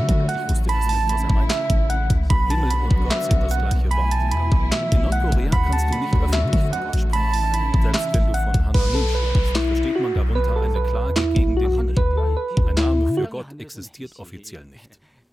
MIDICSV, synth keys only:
0, 0, Header, 1, 2, 480
1, 0, Start_track
1, 0, Key_signature, 2, "minor"
1, 0, Tempo, 402685
1, 824, Time_signature, 4, 2, 24, 8
1, 15790, End_track
2, 0, Start_track
2, 0, Title_t, "Synth keys"
2, 0, Program_c, 0, 88
2, 0, Note_on_c, 0, 76, 78
2, 314, Note_off_c, 0, 76, 0
2, 340, Note_on_c, 0, 78, 91
2, 568, Note_off_c, 0, 78, 0
2, 821, Note_on_c, 0, 83, 112
2, 1049, Note_off_c, 0, 83, 0
2, 1059, Note_on_c, 0, 81, 85
2, 1287, Note_off_c, 0, 81, 0
2, 1306, Note_on_c, 0, 83, 75
2, 1756, Note_off_c, 0, 83, 0
2, 1783, Note_on_c, 0, 76, 82
2, 2234, Note_off_c, 0, 76, 0
2, 2260, Note_on_c, 0, 78, 87
2, 2488, Note_off_c, 0, 78, 0
2, 2740, Note_on_c, 0, 83, 112
2, 2968, Note_off_c, 0, 83, 0
2, 2983, Note_on_c, 0, 81, 83
2, 3210, Note_off_c, 0, 81, 0
2, 3223, Note_on_c, 0, 83, 81
2, 3674, Note_off_c, 0, 83, 0
2, 3702, Note_on_c, 0, 76, 80
2, 4154, Note_off_c, 0, 76, 0
2, 4184, Note_on_c, 0, 78, 82
2, 4410, Note_off_c, 0, 78, 0
2, 4659, Note_on_c, 0, 83, 109
2, 4887, Note_off_c, 0, 83, 0
2, 4904, Note_on_c, 0, 81, 85
2, 5130, Note_off_c, 0, 81, 0
2, 5142, Note_on_c, 0, 83, 82
2, 5594, Note_off_c, 0, 83, 0
2, 5619, Note_on_c, 0, 76, 83
2, 6073, Note_off_c, 0, 76, 0
2, 6106, Note_on_c, 0, 78, 92
2, 6331, Note_off_c, 0, 78, 0
2, 6587, Note_on_c, 0, 83, 112
2, 6812, Note_off_c, 0, 83, 0
2, 6829, Note_on_c, 0, 81, 83
2, 7053, Note_off_c, 0, 81, 0
2, 7062, Note_on_c, 0, 83, 86
2, 7514, Note_off_c, 0, 83, 0
2, 7541, Note_on_c, 0, 76, 78
2, 7993, Note_off_c, 0, 76, 0
2, 8019, Note_on_c, 0, 78, 90
2, 8247, Note_off_c, 0, 78, 0
2, 8500, Note_on_c, 0, 83, 115
2, 8728, Note_off_c, 0, 83, 0
2, 8736, Note_on_c, 0, 81, 85
2, 8966, Note_off_c, 0, 81, 0
2, 8985, Note_on_c, 0, 83, 79
2, 9436, Note_off_c, 0, 83, 0
2, 9462, Note_on_c, 0, 76, 81
2, 9914, Note_off_c, 0, 76, 0
2, 9941, Note_on_c, 0, 78, 89
2, 10168, Note_off_c, 0, 78, 0
2, 10421, Note_on_c, 0, 71, 101
2, 10648, Note_off_c, 0, 71, 0
2, 10662, Note_on_c, 0, 69, 80
2, 10889, Note_off_c, 0, 69, 0
2, 10901, Note_on_c, 0, 71, 79
2, 11353, Note_off_c, 0, 71, 0
2, 11383, Note_on_c, 0, 64, 77
2, 11834, Note_off_c, 0, 64, 0
2, 11865, Note_on_c, 0, 66, 86
2, 12091, Note_off_c, 0, 66, 0
2, 12341, Note_on_c, 0, 71, 102
2, 12568, Note_off_c, 0, 71, 0
2, 12586, Note_on_c, 0, 69, 79
2, 12811, Note_off_c, 0, 69, 0
2, 12823, Note_on_c, 0, 71, 83
2, 13274, Note_off_c, 0, 71, 0
2, 13301, Note_on_c, 0, 64, 80
2, 13753, Note_off_c, 0, 64, 0
2, 13787, Note_on_c, 0, 66, 89
2, 14012, Note_off_c, 0, 66, 0
2, 14267, Note_on_c, 0, 71, 109
2, 14492, Note_off_c, 0, 71, 0
2, 14510, Note_on_c, 0, 69, 81
2, 14733, Note_off_c, 0, 69, 0
2, 14740, Note_on_c, 0, 71, 87
2, 15193, Note_off_c, 0, 71, 0
2, 15222, Note_on_c, 0, 64, 76
2, 15674, Note_off_c, 0, 64, 0
2, 15700, Note_on_c, 0, 66, 90
2, 15790, Note_off_c, 0, 66, 0
2, 15790, End_track
0, 0, End_of_file